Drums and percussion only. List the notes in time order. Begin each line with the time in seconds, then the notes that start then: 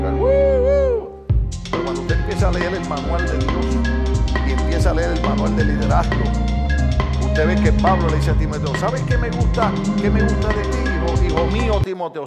1.30 kick
1.52 cabasa
1.65 closed hi-hat
1.73 cross-stick
1.87 closed hi-hat
1.95 cabasa
2.09 kick, closed hi-hat, claves
2.31 closed hi-hat
2.39 kick, cabasa
2.53 closed hi-hat
2.61 cross-stick
2.75 closed hi-hat
2.83 cabasa
2.97 closed hi-hat
3.19 closed hi-hat, claves
3.27 cabasa
3.40 kick, closed hi-hat
3.48 cross-stick
3.62 closed hi-hat
3.71 cabasa
3.85 closed hi-hat, claves
4.06 closed hi-hat
4.14 kick, cabasa
4.28 closed hi-hat
4.36 cross-stick
4.50 closed hi-hat
4.58 cross-stick, cabasa
4.72 closed hi-hat
4.80 kick
5.02 cabasa
5.16 closed hi-hat
5.24 cross-stick
5.38 closed hi-hat
5.46 cabasa
5.59 kick, closed hi-hat, claves
5.82 closed hi-hat
5.90 kick, cabasa
6.03 closed hi-hat
6.12 cross-stick
6.26 closed hi-hat
6.34 cabasa
6.48 closed hi-hat
6.70 closed hi-hat, claves
6.78 cabasa
6.91 kick, closed hi-hat
7.00 cross-stick
7.13 closed hi-hat
7.21 cabasa
7.35 closed hi-hat, claves
7.57 closed hi-hat
7.65 kick, cabasa
7.79 closed hi-hat
7.87 cross-stick
8.01 closed hi-hat
8.09 cross-stick, cabasa
8.22 closed hi-hat
8.31 kick
8.53 cabasa
8.66 closed hi-hat
8.74 cross-stick
8.88 closed hi-hat
8.97 cabasa
9.10 kick, closed hi-hat, claves
9.32 closed hi-hat
9.40 kick, cabasa
9.54 closed hi-hat
9.62 cross-stick
9.76 closed hi-hat
9.84 cabasa
9.98 closed hi-hat
10.20 closed hi-hat, claves
10.28 cabasa
10.41 kick, closed hi-hat
10.50 cross-stick
10.64 closed hi-hat
10.72 cabasa
10.86 closed hi-hat, claves
11.08 closed hi-hat
11.15 kick, cabasa
11.29 closed hi-hat
11.37 cross-stick
11.51 closed hi-hat
11.59 cross-stick, cabasa
11.73 closed hi-hat